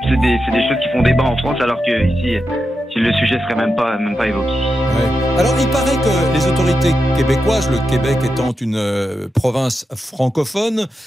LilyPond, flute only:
\new Staff \with { instrumentName = "Flute" } { \time 4/4 \key c \major \tempo 4 = 110 r16 a''16 g''8 e''8 d''8 e''8 f''8 e''8 d''8 | c''8 b'8 c''8 d''8 e''8 f''8 d''8 f''8 | c''1~ | c''1 | }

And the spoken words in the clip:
C'est des, des, choses qui font débat en France, alors que ici, le sujet serait même pas même pas évoqué. Alors, il paraît que les autorités québécoises, le Québec étant une euh, province francophone,